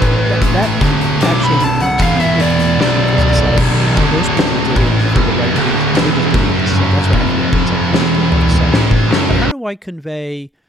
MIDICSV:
0, 0, Header, 1, 5, 480
1, 0, Start_track
1, 0, Key_signature, 2, "minor"
1, 0, Tempo, 790514
1, 254, Time_signature, 4, 2, 24, 8
1, 5778, End_track
2, 0, Start_track
2, 0, Title_t, "Lead electric guitar"
2, 0, Program_c, 0, 29
2, 0, Note_on_c, 0, 71, 82
2, 234, Note_off_c, 0, 71, 0
2, 744, Note_on_c, 0, 86, 105
2, 856, Note_off_c, 0, 86, 0
2, 878, Note_on_c, 0, 83, 89
2, 983, Note_off_c, 0, 83, 0
2, 996, Note_on_c, 0, 81, 107
2, 1102, Note_off_c, 0, 81, 0
2, 1107, Note_on_c, 0, 78, 96
2, 1217, Note_off_c, 0, 78, 0
2, 1228, Note_on_c, 0, 77, 84
2, 1337, Note_off_c, 0, 77, 0
2, 1340, Note_on_c, 0, 76, 99
2, 1453, Note_off_c, 0, 76, 0
2, 1467, Note_on_c, 0, 74, 89
2, 1694, Note_off_c, 0, 74, 0
2, 1706, Note_on_c, 0, 74, 106
2, 2166, Note_off_c, 0, 74, 0
2, 5778, End_track
3, 0, Start_track
3, 0, Title_t, "Distorted electric guitar"
3, 0, Program_c, 1, 30
3, 14, Note_on_c, 1, 45, 110
3, 487, Note_off_c, 1, 45, 0
3, 496, Note_on_c, 1, 38, 91
3, 728, Note_off_c, 1, 38, 0
3, 732, Note_on_c, 1, 35, 104
3, 966, Note_off_c, 1, 35, 0
3, 976, Note_on_c, 1, 35, 73
3, 1167, Note_off_c, 1, 35, 0
3, 1215, Note_on_c, 1, 40, 127
3, 1687, Note_off_c, 1, 40, 0
3, 1695, Note_on_c, 1, 35, 115
3, 2167, Note_off_c, 1, 35, 0
3, 2176, Note_on_c, 1, 35, 111
3, 2408, Note_off_c, 1, 35, 0
3, 2416, Note_on_c, 1, 38, 111
3, 2888, Note_off_c, 1, 38, 0
3, 2893, Note_on_c, 1, 45, 106
3, 3126, Note_off_c, 1, 45, 0
3, 3132, Note_on_c, 1, 41, 109
3, 3365, Note_off_c, 1, 41, 0
3, 3369, Note_on_c, 1, 38, 108
3, 3604, Note_off_c, 1, 38, 0
3, 3612, Note_on_c, 1, 40, 125
3, 3845, Note_off_c, 1, 40, 0
3, 3851, Note_on_c, 1, 42, 115
3, 4325, Note_off_c, 1, 42, 0
3, 4330, Note_on_c, 1, 41, 92
3, 4805, Note_off_c, 1, 41, 0
3, 4816, Note_on_c, 1, 40, 116
3, 5288, Note_off_c, 1, 40, 0
3, 5292, Note_on_c, 1, 45, 103
3, 5526, Note_off_c, 1, 45, 0
3, 5535, Note_on_c, 1, 42, 104
3, 5768, Note_off_c, 1, 42, 0
3, 5778, End_track
4, 0, Start_track
4, 0, Title_t, "Grand piano"
4, 0, Program_c, 2, 0
4, 15, Note_on_c, 2, 33, 95
4, 470, Note_off_c, 2, 33, 0
4, 494, Note_on_c, 2, 26, 103
4, 717, Note_off_c, 2, 26, 0
4, 742, Note_on_c, 2, 23, 90
4, 961, Note_off_c, 2, 23, 0
4, 980, Note_on_c, 2, 23, 94
4, 1200, Note_off_c, 2, 23, 0
4, 1213, Note_on_c, 2, 28, 100
4, 1669, Note_off_c, 2, 28, 0
4, 1704, Note_on_c, 2, 23, 95
4, 2154, Note_off_c, 2, 23, 0
4, 2175, Note_on_c, 2, 23, 101
4, 2397, Note_off_c, 2, 23, 0
4, 2413, Note_on_c, 2, 26, 93
4, 2869, Note_off_c, 2, 26, 0
4, 2894, Note_on_c, 2, 33, 102
4, 3117, Note_off_c, 2, 33, 0
4, 3136, Note_on_c, 2, 29, 96
4, 3358, Note_off_c, 2, 29, 0
4, 3386, Note_on_c, 2, 26, 99
4, 3603, Note_off_c, 2, 26, 0
4, 3623, Note_on_c, 2, 28, 93
4, 3842, Note_off_c, 2, 28, 0
4, 3852, Note_on_c, 2, 30, 96
4, 4308, Note_off_c, 2, 30, 0
4, 4332, Note_on_c, 2, 29, 105
4, 4789, Note_off_c, 2, 29, 0
4, 4817, Note_on_c, 2, 28, 102
4, 5272, Note_off_c, 2, 28, 0
4, 5297, Note_on_c, 2, 33, 93
4, 5519, Note_off_c, 2, 33, 0
4, 5530, Note_on_c, 2, 30, 105
4, 5756, Note_off_c, 2, 30, 0
4, 5778, End_track
5, 0, Start_track
5, 0, Title_t, "Drums"
5, 12, Note_on_c, 9, 36, 119
5, 15, Note_on_c, 9, 42, 74
5, 73, Note_off_c, 9, 36, 0
5, 76, Note_off_c, 9, 42, 0
5, 253, Note_on_c, 9, 36, 108
5, 255, Note_on_c, 9, 42, 102
5, 314, Note_off_c, 9, 36, 0
5, 316, Note_off_c, 9, 42, 0
5, 379, Note_on_c, 9, 42, 52
5, 440, Note_off_c, 9, 42, 0
5, 493, Note_on_c, 9, 36, 108
5, 497, Note_on_c, 9, 42, 79
5, 510, Note_on_c, 9, 38, 36
5, 554, Note_off_c, 9, 36, 0
5, 558, Note_off_c, 9, 42, 0
5, 571, Note_off_c, 9, 38, 0
5, 614, Note_on_c, 9, 42, 44
5, 675, Note_off_c, 9, 42, 0
5, 733, Note_on_c, 9, 42, 98
5, 746, Note_on_c, 9, 38, 115
5, 794, Note_off_c, 9, 42, 0
5, 807, Note_off_c, 9, 38, 0
5, 974, Note_on_c, 9, 42, 74
5, 1034, Note_off_c, 9, 42, 0
5, 1095, Note_on_c, 9, 42, 53
5, 1156, Note_off_c, 9, 42, 0
5, 1213, Note_on_c, 9, 36, 98
5, 1214, Note_on_c, 9, 42, 94
5, 1273, Note_off_c, 9, 36, 0
5, 1275, Note_off_c, 9, 42, 0
5, 1335, Note_on_c, 9, 42, 46
5, 1396, Note_off_c, 9, 42, 0
5, 1456, Note_on_c, 9, 42, 72
5, 1517, Note_off_c, 9, 42, 0
5, 1574, Note_on_c, 9, 42, 43
5, 1635, Note_off_c, 9, 42, 0
5, 1704, Note_on_c, 9, 38, 71
5, 1765, Note_off_c, 9, 38, 0
5, 1931, Note_on_c, 9, 45, 94
5, 1992, Note_off_c, 9, 45, 0
5, 2054, Note_on_c, 9, 43, 101
5, 2115, Note_off_c, 9, 43, 0
5, 2170, Note_on_c, 9, 49, 126
5, 2172, Note_on_c, 9, 36, 117
5, 2231, Note_off_c, 9, 49, 0
5, 2233, Note_off_c, 9, 36, 0
5, 2410, Note_on_c, 9, 51, 91
5, 2412, Note_on_c, 9, 36, 110
5, 2471, Note_off_c, 9, 51, 0
5, 2473, Note_off_c, 9, 36, 0
5, 2653, Note_on_c, 9, 51, 110
5, 2666, Note_on_c, 9, 38, 106
5, 2714, Note_off_c, 9, 51, 0
5, 2727, Note_off_c, 9, 38, 0
5, 2892, Note_on_c, 9, 36, 117
5, 2892, Note_on_c, 9, 51, 88
5, 2953, Note_off_c, 9, 36, 0
5, 2953, Note_off_c, 9, 51, 0
5, 3025, Note_on_c, 9, 38, 33
5, 3086, Note_off_c, 9, 38, 0
5, 3131, Note_on_c, 9, 51, 93
5, 3132, Note_on_c, 9, 36, 101
5, 3192, Note_off_c, 9, 51, 0
5, 3193, Note_off_c, 9, 36, 0
5, 3375, Note_on_c, 9, 51, 76
5, 3435, Note_off_c, 9, 51, 0
5, 3613, Note_on_c, 9, 51, 110
5, 3626, Note_on_c, 9, 38, 118
5, 3674, Note_off_c, 9, 51, 0
5, 3687, Note_off_c, 9, 38, 0
5, 3851, Note_on_c, 9, 36, 119
5, 3853, Note_on_c, 9, 51, 83
5, 3866, Note_on_c, 9, 38, 37
5, 3912, Note_off_c, 9, 36, 0
5, 3914, Note_off_c, 9, 51, 0
5, 3926, Note_off_c, 9, 38, 0
5, 4086, Note_on_c, 9, 48, 66
5, 4147, Note_off_c, 9, 48, 0
5, 4331, Note_on_c, 9, 36, 75
5, 4391, Note_off_c, 9, 36, 0
5, 4571, Note_on_c, 9, 36, 84
5, 4632, Note_off_c, 9, 36, 0
5, 4823, Note_on_c, 9, 38, 98
5, 4884, Note_off_c, 9, 38, 0
5, 5052, Note_on_c, 9, 45, 99
5, 5112, Note_off_c, 9, 45, 0
5, 5173, Note_on_c, 9, 45, 80
5, 5234, Note_off_c, 9, 45, 0
5, 5305, Note_on_c, 9, 38, 94
5, 5366, Note_off_c, 9, 38, 0
5, 5411, Note_on_c, 9, 36, 80
5, 5472, Note_off_c, 9, 36, 0
5, 5541, Note_on_c, 9, 38, 99
5, 5602, Note_off_c, 9, 38, 0
5, 5651, Note_on_c, 9, 43, 93
5, 5711, Note_off_c, 9, 43, 0
5, 5778, End_track
0, 0, End_of_file